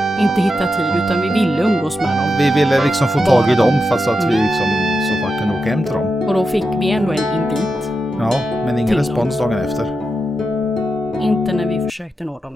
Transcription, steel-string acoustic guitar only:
0.00 0.89 G2 medium
0.00 0.54 D4 medium
0.00 1.66 G4 medium
0.17 1.29 B3 medium
0.55 2.81 D4 soft
0.90 2.02 G2 medium
1.30 2.43 B3 medium
1.68 2.03 G4 medium
2.04 3.16 G2 medium
2.04 3.94 G4 medium
2.44 3.56 B3 medium
2.81 5.09 D4 medium
3.17 4.27 G2 medium
3.58 4.28 B3 medium
3.95 4.28 G4 medium
4.32 5.47 D2 medium
4.32 6.21 F#4 medium
4.71 5.85 A3 medium
5.10 7.36 D4 soft
5.47 6.60 D2 medium
5.85 6.97 A3 medium
6.21 6.61 F#4 medium
6.61 7.73 D2 medium
6.61 8.50 F#4 medium
6.97 7.17 G3 medium
7.17 8.11 A3 medium
7.36 7.56 B3 medium
7.56 8.88 D4 soft
7.75 8.86 D2 medium
8.12 8.31 G3 medium
8.31 8.87 A3 soft
8.51 8.84 F#4 medium
8.87 9.99 D2 medium
8.87 10.75 F#4 medium
9.25 10.38 A3 medium
9.64 11.90 D4 soft
10.00 11.12 D2 medium
10.39 11.52 A3 medium
10.76 11.13 F#4 medium
11.13 11.90 D2 medium
11.13 11.90 F#4 medium
11.53 11.90 A3 medium

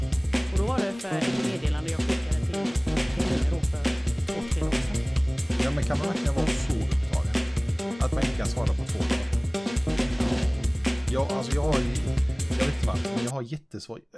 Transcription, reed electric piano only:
0.02 0.09 C3 medium
0.57 0.67 A#2 medium
0.78 0.89 G3 loud
0.89 0.97 A#3 medium
1.11 1.19 D#3 loud
1.43 1.54 A#2 medium
1.55 1.62 C3 medium
1.77 1.85 C3 medium
2.31 2.42 A#2 medium
2.53 2.64 G3 loud
2.64 2.72 A#3 medium
2.87 2.94 D#3 loud
3.19 3.29 A#2 medium
3.30 3.38 C3 medium
3.52 3.60 C3 medium
4.07 4.18 A#2 medium
4.29 4.39 G3 loud
4.40 4.47 A#3 medium
4.61 4.69 D#3 loud
4.72 4.93 C3 medium
4.94 5.04 A#2 medium
5.05 5.13 C3 medium
5.27 5.35 C3 medium
5.82 5.93 A#2 medium
6.03 6.14 G3 loud
6.15 6.23 A#3 medium
6.36 6.44 D#3 loud
6.70 6.80 A#2 medium
6.81 6.88 C3 medium
7.03 7.10 C3 medium
7.57 7.68 A#2 medium
7.79 7.89 G3 loud
7.91 7.98 A#3 medium
8.12 8.20 D#3 loud
8.23 8.44 C3 medium
8.45 8.55 A#2 medium
8.56 8.64 C3 medium
8.78 8.86 C3 medium
9.33 9.43 A#2 medium
9.54 9.65 G3 loud
9.66 9.73 A#3 medium
9.87 9.95 D#3 loud
9.98 10.19 C3 medium
10.20 10.30 A#2 medium
10.31 10.39 C3 medium
10.53 10.61 C3 medium
11.08 11.18 A#2 medium
11.30 11.40 G3 loud
11.41 11.48 A#3 medium
11.63 11.70 D#3 loud
11.74 11.95 C3 medium
11.96 12.06 A#2 medium
12.07 12.14 C3 medium
12.29 12.36 C3 medium
12.83 12.94 A#2 medium
13.05 13.15 G3 loud
13.17 13.24 A#3 medium

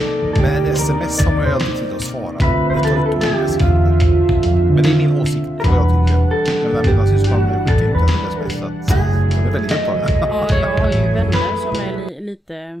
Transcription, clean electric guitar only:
0.00 0.32 A4 medium
0.33 0.38 A4 medium
0.39 0.74 G4 medium
0.74 0.78 C5 medium
0.79 1.16 A#4 medium
1.18 1.45 D5 medium
1.45 1.96 C5 medium
2.42 2.70 B4 loud
2.70 2.76 C5 medium
2.77 2.84 B4 medium
2.85 2.95 A4 loud
2.96 3.05 B4 loud
3.06 3.11 A4 medium
3.21 3.61 G4 medium
3.61 5.20 F4 medium
5.60 5.64 A#4 medium
5.64 6.31 B4 loud
6.31 6.88 A4 medium
6.87 7.27 G4 medium
7.27 7.38 G4 medium
7.38 7.69 F#4 medium
7.68 7.91 A4 medium
7.95 8.45 B4 medium
8.90 9.70 G#4 loud
9.71 10.52 D#5 loud
10.52 11.34 C#5 loud
11.34 11.95 B4 loud

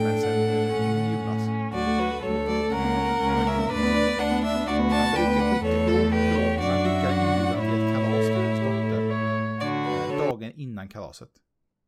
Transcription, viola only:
0.00 1.48 A4 medium
1.73 1.88 F#3 soft
1.86 2.00 A3 soft
1.98 2.12 F#3 soft
2.11 2.23 A3 soft
2.23 2.37 F#3 soft
2.36 2.50 A3 soft
2.48 2.62 F#3 soft
2.60 2.71 A3 soft
2.72 2.86 C#4 soft
2.84 2.98 A#3 soft
2.96 3.10 C#4 soft
3.09 3.20 A#3 soft
3.21 3.35 C#4 soft
3.34 3.48 A#3 soft
3.46 3.60 C#4 soft
3.58 3.70 A#3 soft
3.71 3.85 D4 soft
3.83 3.96 B3 soft
3.94 4.08 D4 soft
4.07 4.18 B3 soft
4.19 4.32 D4 soft
4.31 4.44 B3 soft
4.43 4.56 D4 soft
4.55 4.66 B3 soft
4.67 4.81 D4 soft
4.79 4.93 B3 medium
4.91 5.05 D4 medium
5.03 5.15 B3 soft
5.15 5.29 D4 soft
5.27 5.41 B3 soft
5.40 5.53 D4 soft
5.52 5.63 B3 soft
5.64 6.56 A3 medium
6.60 7.08 D4 medium
7.10 7.61 D4 soft
7.60 8.06 E4 soft
8.10 8.34 A4 medium
8.35 8.43 F#4 soft
8.60 8.84 G4 soft
8.85 9.11 A4 medium
9.10 9.61 C#5 medium
9.86 10.31 F#4 soft

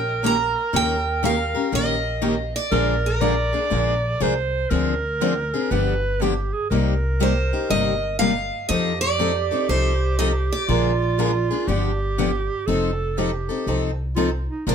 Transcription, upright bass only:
0.00 0.54 A#1 medium
0.73 1.53 D#2 medium
1.72 2.52 A#1 medium
2.72 3.52 A#1 medium
3.71 4.14 A#1 medium
4.21 4.64 C2 medium
4.71 5.51 D2 medium
5.71 6.51 G1 medium
6.71 7.50 C2 medium
7.70 8.50 G1 medium
8.69 9.49 F2 medium
9.69 10.49 C2 medium
10.68 11.48 A#1 medium
11.68 12.48 G1 medium
12.68 13.47 F1 medium
13.67 14.47 C2 medium
14.67 14.75 A#1 medium

